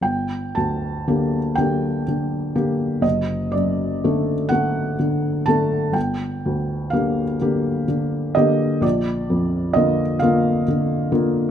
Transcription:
X:1
M:6/8
L:1/8
Q:3/8=41
K:Gm
V:1 name="Felt piano"
g a2 g3 | e d2 ^f2 a | g2 f3 e | d2 e f z2 |]
V:2 name="Felt piano" clef=bass
G,,, D,, [D,B,G] [D,B,G] D, [D,B,G] | ^F,,, ^F,, [D,A,A] [D,A,A] D, [D,A,A] | G,,, D,, [D,B,G] [D,B,G] D, [D,B,G] | B,,, F,, [D,B,F] [D,B,F] D, [D,B,F] |]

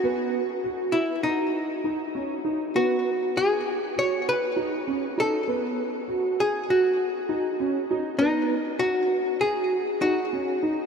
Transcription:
X:1
M:9/8
L:1/8
Q:3/8=66
K:Bmix
V:1 name="Hollow-body jazz guitar"
F3 E D4 z | F2 G2 c B3 A- | A3 G F4 z | D2 F2 G2 F3 |]
V:2 name="Grand piano"
B,2 F2 F2 D C D | B,2 F2 F2 D C D | B,2 F2 F2 D C D | B,2 F2 F2 D C D |]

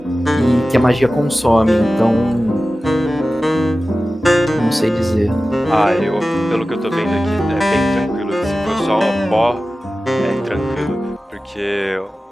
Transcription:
X:1
M:4/4
L:1/8
Q:"Swing" 1/4=172
K:Fdor
V:1 name="Grand piano"
F,,2 [F,A,E] z B,,,2 [A,B,CD] z | E,,2 [F,G,CE] z B,,,2 [F,G,CE] z | C,,2 [B,CE] z F,,2 [G,=A,DEF] z | [B,,,D,]2 [=A,B,CD] z F,,,2 [A,B,CD] z |
G,,2 [G,B,F] z ^F,,2 [^G,^A,=E^F] z | F,,2 [A,EFG] z C,,2 [A,EFG] z | D,,2 [CD=EFG] z G,,2 [=B,FG] z | [K:Gm] G,,2 [G,B,F] z D,,2 [G,B,F] z |]
V:2 name="Baritone saxophone" clef=bass
z D, C,3 z3 | z F, G,3 z3 | E, D, C, E,2 z3 | F, E, D, F,2 z2 C, |
E, F, _D, =E,3 z E, | G, A, E, G,3 z F, | G, =A, =E, G,3 z2 | [K:Gm] z C,2 B,, C, D, z2 |]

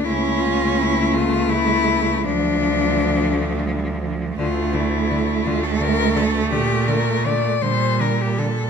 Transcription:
X:1
M:12/8
L:1/16
Q:3/8=56
K:Dm
V:1 name="Cello"
E2 F2 E2 F2 E4 D8- D2 z2 | F2 E4 F A B2 A2 G2 B2 d2 c2 B G A2 |]
V:2 name="Cello" clef=bass
^C6 A,6 F,6 A,2 G,2 F,2 | A,16- A,2 G,6 |]
V:3 name="Cello" clef=bass
A,12 F,12 | D,2 D,2 D,2 D,2 D,2 D,2 D,2 D,2 D,2 D,2 D,2 D,2 |]
V:4 name="Cello" clef=bass
^C,,12 D,,12 | D,,6 D,,6 B,,6 B,,6 |]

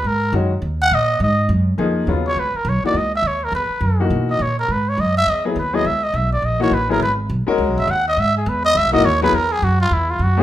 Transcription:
X:1
M:4/4
L:1/8
Q:"Swing" 1/4=207
K:G#dor
V:1 name="Muted trumpet"
A2 z3 f d2 | d2 z4 z c | [K:C#dor] B A c =d ^d e c A | B4 z d c A |
B c d e d G B d | e d e =d ^d c B A | B z4 e f d | e G B d e d c B |
A G F ^E =E ^E F z |]
V:2 name="Upright piano"
z2 [D,G,CF] z4 z | z4 [E,A,DG]2 [C,F,B,E]2 | [K:C#dor] z3 [E,A,DF] z4 | z3 [E,A,DF]3 z2 |
z4 z [F,B,EG] z [F,B,EG] | z4 z [E,A,DF] z [F,B,EG] | z3 [G,CFA]3 z2 | z4 z [E,A,DF] z [F,B,EG] |
z6 z [=A,^B,DF] |]
V:3 name="Upright bass" clef=bass
G,,2 F,,2 D,,2 A,,2 | G,,2 F,,2 E,,2 D,,2 | [K:C#dor] C,, z B,,, z C,,2 D,,2 | E,, z F,,2 B,,2 A,,2 |
G,,2 F,,2 E,,2 D,,2 | C,,2 B,,,2 A,,,2 =A,,,2 | G,,,2 B,,, z (3C,, B,,, G,,, D,,2 | G,,2 E,,2 (3C,, B,,, G,,, D,,2 |
E,,2 F,,2 E,,2 F,,2 |]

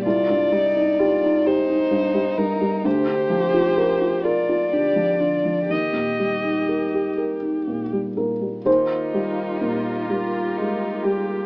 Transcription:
X:1
M:6/8
L:1/16
Q:3/8=42
K:Eb
V:1 name="Violin"
d6 c4 B2 | c6 d6 | e6 z6 | F12 |]
V:2 name="String section"
z12 | z12 | z12 | [FGB]12 |]
V:3 name="Cello"
F2 E2 F2 E6 | G6 F2 G2 F2 | G8- G z3 | E6 F2 E2 G2 |]
V:4 name="Felt piano"
z12 | z12 | z8 z2 B2 | c12 |]
V:5 name="Felt piano" clef=bass
C,, G,, G, E G E G E G,, G, G,, G, | D,, D, F, F B F B F D, F, D, F, | E,, B,, G, E B G B E B,, G, B,, G, | E,,2 G,2 B,,2 G,2 A,2 G,2 |]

